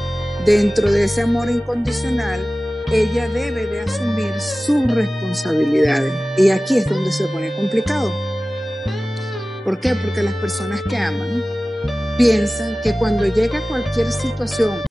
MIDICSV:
0, 0, Header, 1, 4, 480
1, 0, Start_track
1, 0, Key_signature, -2, "minor"
1, 0, Tempo, 665927
1, 2056, Time_signature, 12, 3, 24, 8
1, 10715, End_track
2, 0, Start_track
2, 0, Title_t, "Overdriven electric guitar"
2, 0, Program_c, 0, 29
2, 0, Note_on_c, 0, 72, 88
2, 623, Note_off_c, 0, 72, 0
2, 626, Note_on_c, 0, 70, 83
2, 1132, Note_off_c, 0, 70, 0
2, 1358, Note_on_c, 0, 70, 73
2, 2039, Note_off_c, 0, 70, 0
2, 2078, Note_on_c, 0, 70, 72
2, 2760, Note_off_c, 0, 70, 0
2, 2798, Note_on_c, 0, 74, 77
2, 3281, Note_off_c, 0, 74, 0
2, 3281, Note_on_c, 0, 72, 77
2, 3480, Note_off_c, 0, 72, 0
2, 3532, Note_on_c, 0, 75, 84
2, 4207, Note_off_c, 0, 75, 0
2, 4248, Note_on_c, 0, 74, 86
2, 4925, Note_off_c, 0, 74, 0
2, 4959, Note_on_c, 0, 72, 86
2, 5641, Note_off_c, 0, 72, 0
2, 5677, Note_on_c, 0, 72, 79
2, 6399, Note_off_c, 0, 72, 0
2, 6402, Note_on_c, 0, 69, 77
2, 6770, Note_off_c, 0, 69, 0
2, 6770, Note_on_c, 0, 67, 77
2, 6902, Note_off_c, 0, 67, 0
2, 7121, Note_on_c, 0, 69, 80
2, 7851, Note_off_c, 0, 69, 0
2, 7859, Note_on_c, 0, 70, 86
2, 8564, Note_off_c, 0, 70, 0
2, 8567, Note_on_c, 0, 74, 85
2, 9276, Note_off_c, 0, 74, 0
2, 9279, Note_on_c, 0, 77, 89
2, 9505, Note_on_c, 0, 70, 83
2, 9515, Note_off_c, 0, 77, 0
2, 9725, Note_off_c, 0, 70, 0
2, 9740, Note_on_c, 0, 72, 80
2, 9986, Note_off_c, 0, 72, 0
2, 9989, Note_on_c, 0, 74, 84
2, 10230, Note_off_c, 0, 74, 0
2, 10235, Note_on_c, 0, 72, 75
2, 10297, Note_off_c, 0, 72, 0
2, 10470, Note_on_c, 0, 74, 86
2, 10687, Note_off_c, 0, 74, 0
2, 10715, End_track
3, 0, Start_track
3, 0, Title_t, "Tonewheel organ"
3, 0, Program_c, 1, 16
3, 0, Note_on_c, 1, 62, 64
3, 0, Note_on_c, 1, 65, 63
3, 0, Note_on_c, 1, 67, 58
3, 0, Note_on_c, 1, 70, 64
3, 2034, Note_off_c, 1, 65, 0
3, 2035, Note_off_c, 1, 70, 0
3, 2036, Note_off_c, 1, 62, 0
3, 2039, Note_off_c, 1, 67, 0
3, 2043, Note_on_c, 1, 70, 61
3, 2048, Note_on_c, 1, 58, 58
3, 2050, Note_on_c, 1, 67, 63
3, 2056, Note_on_c, 1, 63, 62
3, 4904, Note_off_c, 1, 70, 0
3, 4906, Note_off_c, 1, 58, 0
3, 4908, Note_off_c, 1, 67, 0
3, 4911, Note_off_c, 1, 63, 0
3, 4936, Note_on_c, 1, 60, 60
3, 4943, Note_on_c, 1, 62, 61
3, 4944, Note_on_c, 1, 66, 59
3, 4946, Note_on_c, 1, 69, 62
3, 7789, Note_off_c, 1, 60, 0
3, 7792, Note_off_c, 1, 62, 0
3, 7793, Note_off_c, 1, 66, 0
3, 7794, Note_off_c, 1, 69, 0
3, 7822, Note_on_c, 1, 58, 67
3, 7825, Note_on_c, 1, 65, 69
3, 7826, Note_on_c, 1, 62, 68
3, 7826, Note_on_c, 1, 67, 71
3, 10669, Note_off_c, 1, 58, 0
3, 10671, Note_off_c, 1, 62, 0
3, 10671, Note_off_c, 1, 65, 0
3, 10671, Note_off_c, 1, 67, 0
3, 10694, Note_on_c, 1, 69, 67
3, 10715, Note_off_c, 1, 69, 0
3, 10715, End_track
4, 0, Start_track
4, 0, Title_t, "Fingered electric bass"
4, 0, Program_c, 2, 33
4, 0, Note_on_c, 2, 29, 82
4, 592, Note_off_c, 2, 29, 0
4, 614, Note_on_c, 2, 31, 72
4, 1314, Note_off_c, 2, 31, 0
4, 1334, Note_on_c, 2, 38, 88
4, 2034, Note_off_c, 2, 38, 0
4, 2070, Note_on_c, 2, 39, 80
4, 2763, Note_off_c, 2, 39, 0
4, 2784, Note_on_c, 2, 43, 77
4, 3480, Note_off_c, 2, 43, 0
4, 3495, Note_on_c, 2, 46, 82
4, 4196, Note_off_c, 2, 46, 0
4, 4215, Note_on_c, 2, 48, 78
4, 4916, Note_off_c, 2, 48, 0
4, 4942, Note_on_c, 2, 50, 79
4, 5640, Note_off_c, 2, 50, 0
4, 5665, Note_on_c, 2, 43, 85
4, 6361, Note_off_c, 2, 43, 0
4, 6384, Note_on_c, 2, 45, 81
4, 7080, Note_off_c, 2, 45, 0
4, 7104, Note_on_c, 2, 42, 90
4, 7800, Note_off_c, 2, 42, 0
4, 7825, Note_on_c, 2, 43, 86
4, 8520, Note_off_c, 2, 43, 0
4, 8533, Note_on_c, 2, 38, 78
4, 9234, Note_off_c, 2, 38, 0
4, 9266, Note_on_c, 2, 34, 83
4, 9960, Note_off_c, 2, 34, 0
4, 9988, Note_on_c, 2, 31, 83
4, 10681, Note_off_c, 2, 31, 0
4, 10715, End_track
0, 0, End_of_file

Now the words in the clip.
Dentro de ese amor incondicional, ella debe de asumir sus responsabilidades. Y aquí es donde se pone complicado. ¿Por qué? Porque las personas que aman piensan que cuando llega cualquier situación